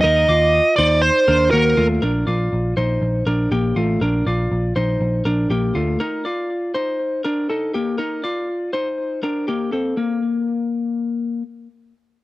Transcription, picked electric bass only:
0.04 D#2
0.29 D#2
0.78 D#2
1.28 D#2
1.53 D#2
1.77 D#2
2.02 A#1
2.27 A#1
2.52 A#1
2.77 A#1
3.02 A#1
3.26 A#1
3.51 A#1
3.76 A1
4.01 A#1
4.26 A#1
4.51 A#1
4.76 A#1
5.00 A#1
5.25 A#1
5.50 A#1
5.75 D2

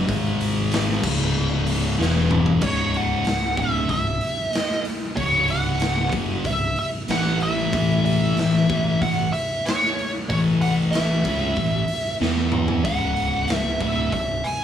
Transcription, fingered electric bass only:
0.09 G#1
1.04 C#1
1.99 E1
2.62 C#1
3.26 C#1
3.58 D1
3.89 C#1
5.17 C#1
6.13 F#1
6.45 C#1
7.09 A1
7.73 A1
8.37 A1
8.70 A1
9.01 A1
10.30 A1
11.25 C#2
11.57 A1
12.20 E2
12.85 C#1
13.49 C#1
13.81 D1
14.13 C#1

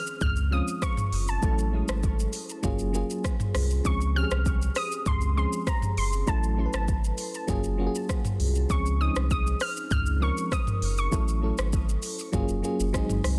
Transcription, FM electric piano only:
Already playing: D#3 F3 G#3 C4 C#4 G#4
0.51 F3 G#3 C4 C#4 F4
1.41 F#3 A3 C#4 E4 A4
1.72 F#3 G#3 A3 C#4 E4
2.63 F#3 A#3 C#4 F4 G#4
2.93 F#3 A#3 C#4 F4 G#4
3.84 F3 G#3 C4 C#4 G#4
4.14 F3 G#3 C4 C#4 G4
4.23 G#4
5.35 F3 G#3 C4 C#4 G#4
6.26 F#3 A3 C#4 E4 A4
6.57 F#3 A3 C#4 E4 A4
6.66 B4
7.47 F#3 A#3 C#4 F4 G#4
7.78 F#3 A#3 C#4 F4 F#4
7.87 G#4
8.69 F3 G#3 C4 C#4 G#4
8.99 F3 G#3 C4 C#4 D#4
10.20 F3 G#3 C4 C#4 A#4
11.11 F#3 A3 C#4 E4 A4
11.41 F#3 A3 C#4 E4 A4
12.32 F#3 A#3 C#4 F4 G#4
12.63 F#3 A#3 C#4 F4 G#4
12.93 F#3 G#3 C4 D#4 G#4

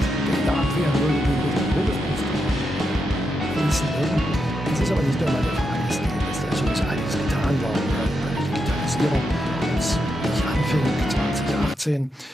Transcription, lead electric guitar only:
0.03 D#4 D#5
0.33 D#4 D#5
0.55 C#4 C#5
0.79 C#4 C#5
1.09 F#4 F#5
3.41 F#4 F#5
3.56 E4 E5
4.18 C#4 C#5
4.33 B3 B4
4.81 B3 B4
5.27 E4 E5
5.43 E4 E5
5.58 G#4 G#5
5.89 G#4 G#5
6.06 F#4 F#5
6.67 E4 E5
6.83 F#4 F#5
6.97 C#4 C#5
7.29 D#4 D#5
7.43 C#4 C#5
7.74 A#3 A#4
8.37 A#4 A#5
8.53 G#4 G#5
9.15 F#4 F#5
9.31 E4 E5
9.62 F#4 F#5
9.76 E4 E5
10.39 C#4 C#5
10.54 B3 B4
10.86 F#4 F#5
11.01 F4 F5
11.63 C#4 C#5

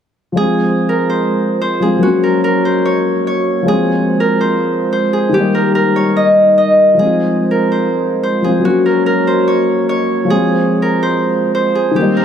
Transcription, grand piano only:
0.32 F3 G#3
0.39 C4 F4
1.80 F3 G#3 C4
1.85 F4
1.97 F#3 A#3
2.04 C#4 F#4
3.62 F3 G#3
3.70 C4 F4
5.29 D#3 G3
5.36 A#3 D#4
6.94 F3 G#3
7.01 C4 F4
8.42 F3 G#3 C4
8.47 F4
8.59 F#3 A#3
8.66 C#4 F#4
10.24 F3 G#3
10.32 C4 F4
11.91 D#3 G3
11.98 A#3 D#4

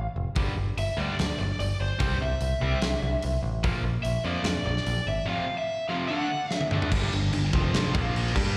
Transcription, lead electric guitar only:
0.79 E5
0.99 D5
1.40 D5
1.60 D5
1.81 C5
2.22 E5
4.03 E5
4.24 D5
4.46 D5
4.66 D5
5.08 E5
5.28 F5
5.58 E5
5.88 F5
6.08 F#5
6.53 E5

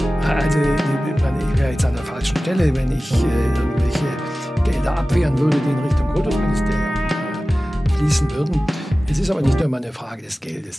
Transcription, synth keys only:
Already playing: F3 D#4
0.01 G4 G#4
3.10 C3 A#3
3.14 D#4 D5
3.19 F4
5.10 C3 D#3 A#3 D4
5.14 F4
6.26 F3 D#4
6.31 G#3 G4
9.42 C3 A#3
9.46 D#3 D5
9.50 F4

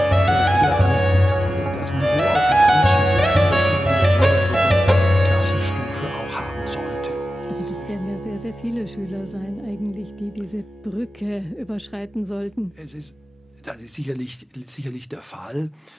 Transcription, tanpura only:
Already playing: C#2 G#2 C#3
0.26 C#2
0.77 G#2
1.31 C#3
1.81 C#3
2.33 C#2
2.82 G#2
3.35 C#3
3.84 C#3
4.36 C#2
4.87 G#2
5.38 C#3
5.89 C#3
6.38 C#2

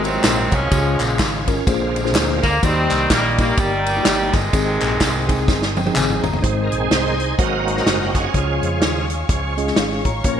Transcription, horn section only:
Already playing: C3
0.04 D#3 F#3 C4
0.52 F3 G#3 C#4
2.43 A#3
2.63 D#3 G3 C4
3.10 A#3
3.39 A#3
3.59 A#2 D#3 G3
4.34 C3 D#3 G#3

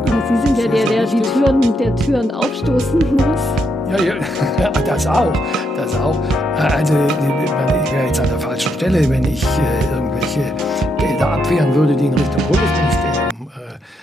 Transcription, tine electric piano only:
0.07 F#3 A#3 C#4
0.12 F4
0.67 F#3 A#3 C#4
0.71 F4
1.24 F#3 A#3 C#4 G#4
2.43 G#4
2.64 A#4
2.82 C5
3.02 C#5
3.19 F#3 A#3 C4 D#4
4.36 F#3 A#3 C4 D#4
5.14 F#3 A#3 C4 F#4
5.92 F#3 A#3 C4
5.96 F4
6.31 F#3 A#3 C4 D#4
6.91 F#3 A#3 C4
6.95 D#4
7.47 F#3 A#3 C4
7.52 D#4
9.43 F3 G#3 C4 D#4
10.59 F3 G#3 C4
10.63 D4
10.69 D#4
11.37 F3 G#3 C4 F4
12.15 F3 G#3 C4 F4
12.54 F#3 A#3 C#4 F4
13.14 F#3 A#3 C#4 F4

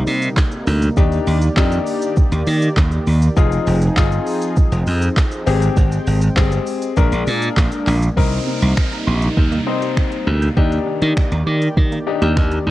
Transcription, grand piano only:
0.97 D4 D#4 G4
1.57 D4 D#4 G4
3.37 D#4 F4 G#4
3.97 D#4 F4 G#4
5.47 C4 G4 G#4
6.37 C4 G4 G#4
6.97 D4 G#4 A#4
8.17 C4 D#4 A#4
9.67 C4 D#4 C5
10.57 D4 D#4 G4
12.07 D4 D#4 G4

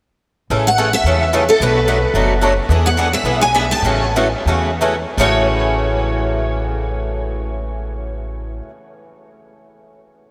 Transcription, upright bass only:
0.50 A1
1.04 E2
1.60 B1
2.14 F#1
2.69 E2
3.24 B1
3.82 A1
4.46 E2
5.17 A1

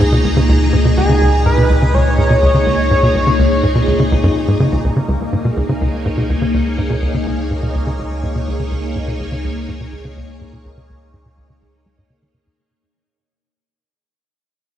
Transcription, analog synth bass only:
0.00 G#2
0.12 B2
0.25 C#2
0.37 C#3
0.49 C#2
0.73 G#2
0.85 B2
0.97 C#2
1.09 C#3
1.21 C#2
1.46 G#2
1.58 B2
1.70 C#2
1.82 C#3
1.94 C#2
2.18 G#2
2.30 B2
2.43 C#2
2.55 C#3
2.67 C#2
2.91 G#2
3.03 B2
3.15 C#2
3.27 C#3
3.39 C#2
3.63 G#2
3.75 B2
3.87 C#2
4.00 C#3
4.12 C#2
4.24 F#2
4.48 G#2
4.60 C#3
4.72 C#2
4.84 C#2
4.97 C#3
5.09 C#2
5.33 G#2
5.45 B2
5.57 C#2
5.69 C#3
5.81 C#2
6.06 G#2
6.18 B2
6.30 C#2
6.42 C#3
6.54 C#2
6.78 G#2
6.90 B2
7.02 C#2
7.14 C#3
7.26 C#2
7.51 G#2
7.63 B2
7.75 C#2
7.87 C#3
7.99 C#2
8.23 G#2
8.35 B2
8.47 C#2
8.60 C#3
8.71 C#2
8.96 G#2
9.08 B2
9.20 C#2
9.32 C#3
9.44 C#2
9.68 G#2
9.81 B2
9.93 C#2
10.05 C#3
10.17 C#2
10.41 G#2
10.53 B2
10.65 C#2
10.77 C#3
10.90 C#2
11.14 G#2
11.26 B2
11.38 C#2
11.50 C#3
11.62 C#2
11.86 G#3
11.98 G#2
12.10 C#3
12.22 D#3
12.34 C#3
12.47 F#2

